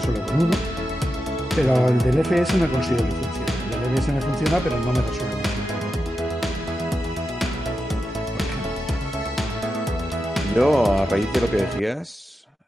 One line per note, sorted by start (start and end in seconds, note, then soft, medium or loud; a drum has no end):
0.00 0.12 A1 loud
0.00 0.25 C#4 medium
0.00 0.25 E4 medium
0.00 0.25 A4 medium
0.00 1.98 A4 medium
0.00 0.25 E5 loud
0.00 1.96 E5 medium
0.00 1.98 C#6 medium
0.00 3.93 E6 medium
0.00 kick loud
0.00 closed hi-hat medium
0.16 0.25 A1 medium
0.16 closed hi-hat soft
0.28 0.37 A1 medium
0.28 0.74 C#4 medium
0.28 0.74 E4 medium
0.28 0.74 A4 medium
0.28 0.74 E5 medium
0.28 closed hi-hat medium
0.40 0.49 A1 medium
0.40 closed hi-hat soft
0.52 0.62 E1 medium
0.52 kick loud
0.52 snare loud
0.52 closed hi-hat medium
0.65 0.74 E1 medium
0.65 closed hi-hat soft
0.77 0.86 E1 medium
0.77 1.24 C#4 medium
0.77 1.24 E4 medium
0.77 1.24 A4 medium
0.77 1.24 E5 loud
0.77 closed hi-hat soft
0.89 0.99 E1 medium
0.89 closed hi-hat soft
1.02 1.11 C#2 loud
1.02 kick loud
1.02 snare soft
1.02 closed hi-hat medium
1.14 1.23 C#2 medium
1.14 closed hi-hat soft
1.26 1.35 C#2 medium
1.26 1.73 C#4 medium
1.26 1.73 E4 medium
1.26 1.73 A4 medium
1.26 1.73 E5 medium
1.26 closed hi-hat medium
1.39 1.48 C#2 medium
1.39 closed hi-hat soft
1.51 1.60 A2 medium
1.51 kick loud
1.51 snare loud
1.51 closed hi-hat medium
1.63 1.72 A2 medium
1.63 closed hi-hat soft
1.75 1.85 A2 medium
1.75 2.22 B3 medium
1.75 2.22 E4 medium
1.75 2.22 G#4 medium
1.75 2.22 E5 loud
1.75 closed hi-hat medium
1.88 1.97 A2 medium
1.88 closed hi-hat soft
2.00 2.09 E2 loud
2.00 7.87 G#4 medium
2.00 3.95 E5 medium
2.00 3.95 B5 medium
2.00 kick loud
2.00 closed hi-hat medium
2.12 2.22 E2 medium
2.12 closed hi-hat soft
2.25 2.34 E2 medium
2.25 2.71 B3 medium
2.25 2.71 E4 medium
2.25 2.71 G#4 medium
2.25 2.71 E5 medium
2.25 closed hi-hat medium
2.37 2.46 E2 medium
2.37 closed hi-hat soft
2.49 2.58 E2 medium
2.49 kick loud
2.49 snare loud
2.49 closed hi-hat medium
2.62 2.71 E1 medium
2.62 closed hi-hat soft
2.74 2.83 E2 medium
2.74 3.20 B3 medium
2.74 3.20 E4 medium
2.74 3.20 G#4 medium
2.74 3.20 E5 loud
2.74 closed hi-hat soft
2.86 2.95 E2 medium
2.86 closed hi-hat soft
2.99 3.08 E2 loud
2.99 kick loud
2.99 closed hi-hat medium
3.11 3.20 E2 medium
3.11 closed hi-hat soft
3.23 3.32 E2 medium
3.23 3.69 B3 medium
3.23 3.69 E4 medium
3.23 3.69 G#4 medium
3.23 3.69 E5 medium
3.23 closed hi-hat medium
3.35 3.45 B1 medium
3.35 closed hi-hat soft
3.48 3.57 B1 medium
3.48 kick loud
3.48 snare loud
3.48 closed hi-hat medium
3.60 3.69 B1 medium
3.60 closed hi-hat soft
3.72 3.81 B1 loud
3.72 4.19 C4 medium
3.72 4.19 D#4 medium
3.72 4.19 G#4 medium
3.72 4.19 D#5 loud
3.72 closed hi-hat medium
3.85 3.94 B1 medium
3.85 closed hi-hat soft
3.97 4.06 G#1 loud
3.97 5.92 D#5 medium
3.97 5.92 C6 medium
3.97 5.92 D#6 medium
3.97 kick loud
3.97 closed hi-hat medium
4.09 4.18 G#1 medium
4.09 closed hi-hat soft
4.21 4.31 G#1 medium
4.21 4.68 C4 medium
4.21 4.68 D#4 medium
4.21 4.68 G#4 medium
4.21 4.68 D#5 medium
4.21 closed hi-hat medium
4.34 4.43 G#1 medium
4.34 closed hi-hat soft
4.46 4.55 D#1 medium
4.46 kick loud
4.46 snare loud
4.46 closed hi-hat medium
4.58 4.68 D#1 medium
4.58 closed hi-hat soft
4.71 4.80 D#1 medium
4.71 5.17 C4 medium
4.71 5.17 D#4 medium
4.71 5.17 G#4 medium
4.71 5.17 D#5 loud
4.71 closed hi-hat soft
4.83 4.92 D#1 medium
4.83 closed hi-hat soft
4.95 5.04 C2 loud
4.95 kick loud
4.95 snare soft
4.95 closed hi-hat medium
5.08 5.17 C2 medium
5.08 closed hi-hat soft
5.20 5.29 C2 medium
5.20 5.66 C4 medium
5.20 5.66 D#4 medium
5.20 5.66 G#4 medium
5.20 5.66 D#5 medium
5.20 closed hi-hat medium
5.32 5.41 C2 medium
5.32 closed hi-hat soft
5.44 5.54 G#2 loud
5.44 kick loud
5.44 snare loud
5.44 closed hi-hat medium
5.57 5.66 G#2 medium
5.57 closed hi-hat soft
5.69 5.78 G#2 medium
5.69 6.15 B3 medium
5.69 6.15 E4 medium
5.69 6.15 G#4 medium
5.69 6.15 E5 loud
5.69 closed hi-hat medium
5.81 5.90 G#2 medium
5.81 closed hi-hat soft
5.94 6.03 E2 loud
5.94 11.79 E5 medium
5.94 7.89 B5 medium
5.94 11.79 E6 loud
5.94 kick loud
5.94 closed hi-hat medium
6.06 6.15 E2 medium
6.06 closed hi-hat soft
6.18 6.27 E2 medium
6.18 6.65 B3 medium
6.18 6.65 E4 medium
6.18 6.65 G#4 medium
6.18 6.65 E5 medium
6.18 closed hi-hat medium
6.30 6.40 E2 medium
6.30 closed hi-hat soft
6.43 6.52 E2 loud
6.43 kick loud
6.43 snare loud
6.43 closed hi-hat medium
6.55 6.64 E1 medium
6.55 closed hi-hat soft
6.67 6.77 E2 medium
6.67 7.14 B3 medium
6.67 7.14 E4 medium
6.67 7.14 G#4 medium
6.67 7.14 E5 loud
6.67 closed hi-hat soft
6.80 6.89 E2 medium
6.80 closed hi-hat soft
6.92 7.01 E2 loud
6.92 kick loud
6.92 closed hi-hat medium
7.04 7.13 E2 medium
7.04 closed hi-hat soft
7.17 7.26 E2 medium
7.17 7.63 B3 medium
7.17 7.63 E4 medium
7.17 7.63 G#4 medium
7.17 7.63 E5 medium
7.17 closed hi-hat medium
7.29 7.38 B1 medium
7.29 closed hi-hat soft
7.41 7.50 B1 loud
7.41 kick loud
7.41 snare loud
7.41 closed hi-hat medium
7.53 7.63 B1 medium
7.53 closed hi-hat soft
7.66 7.75 B1 medium
7.66 8.12 C#4 medium
7.66 8.12 E4 medium
7.66 8.12 A4 medium
7.66 8.12 E5 loud
7.66 closed hi-hat medium
7.78 7.87 B1 medium
7.78 closed hi-hat soft
7.90 7.99 A1 loud
7.90 9.85 A4 medium
7.90 9.85 C#6 medium
7.90 kick loud
7.90 closed hi-hat medium
8.03 8.12 A1 medium
8.03 closed hi-hat soft
8.15 8.24 A1 medium
8.15 8.61 C#4 medium
8.15 8.61 E4 medium
8.15 8.61 A4 medium
8.15 8.61 E5 medium
8.15 closed hi-hat medium
8.27 8.36 A1 medium
8.27 closed hi-hat soft
8.40 8.49 E1 loud
8.40 kick loud
8.40 snare loud
8.40 closed hi-hat medium
8.52 8.61 E1 medium
8.52 closed hi-hat soft
8.64 8.73 E1 medium
8.64 9.10 C#4 medium
8.64 9.10 E4 medium
8.64 9.10 A4 medium
8.64 9.11 E5 loud
8.64 closed hi-hat soft
8.76 8.86 E1 medium
8.76 closed hi-hat soft
8.89 8.98 C#2 medium
8.89 kick loud
8.89 snare soft
8.89 closed hi-hat medium
9.01 9.10 C#2 medium
9.01 closed hi-hat soft
9.13 9.22 C#2 medium
9.13 9.60 C#4 medium
9.13 9.60 E4 medium
9.13 9.60 A4 medium
9.13 9.60 E5 medium
9.13 closed hi-hat medium
9.26 9.35 C#2 medium
9.26 closed hi-hat soft
9.38 9.47 A2 loud
9.38 kick loud
9.38 snare loud
9.38 closed hi-hat medium
9.50 9.59 A2 medium
9.50 closed hi-hat soft
9.62 9.72 A2 medium
9.62 10.09 B3 medium
9.62 10.09 E4 medium
9.62 10.09 G#4 medium
9.62 10.09 E5 loud
9.62 closed hi-hat medium
9.75 9.84 A2 medium
9.75 closed hi-hat soft
9.87 9.96 E2 loud
9.87 11.79 G#4 medium
9.87 11.79 B5 medium
9.87 kick loud
9.87 closed hi-hat medium
9.99 10.09 E2 medium
9.99 closed hi-hat soft
10.12 10.21 E2 medium
10.12 10.58 B3 medium
10.12 10.58 E4 medium
10.12 10.58 G#4 medium
10.12 10.58 E5 medium
10.12 closed hi-hat medium
10.24 10.33 E2 medium
10.24 closed hi-hat soft
10.36 10.45 E2 medium
10.36 kick loud
10.36 snare loud
10.36 closed hi-hat medium
10.49 10.58 E1 medium
10.49 closed hi-hat soft
10.61 10.70 E2 medium
10.61 11.07 B3 loud
10.61 11.07 E4 medium
10.61 11.07 G#4 medium
10.61 11.07 E5 loud
10.61 closed hi-hat soft
10.73 10.82 E2 medium
10.73 closed hi-hat soft
10.85 10.94 E2 loud
10.85 kick loud
10.85 closed hi-hat medium
10.98 11.07 E2 medium
10.98 closed hi-hat soft
11.10 11.19 E2 medium
11.10 11.56 B3 medium
11.10 11.56 E4 medium
11.10 11.56 G#4 medium
11.10 11.56 E5 medium
11.10 closed hi-hat medium
11.22 11.32 B1 medium
11.22 closed hi-hat soft
11.35 11.44 B1 loud
11.35 kick loud
11.35 snare loud
11.35 closed hi-hat medium
11.47 11.56 B1 medium
11.47 closed hi-hat soft
11.59 11.68 B1 medium
11.59 11.79 C4 medium
11.59 11.79 D#4 medium
11.59 11.79 G#4 medium
11.59 11.79 D#5 loud
11.59 closed hi-hat medium
11.71 11.79 B1 medium
11.71 closed hi-hat soft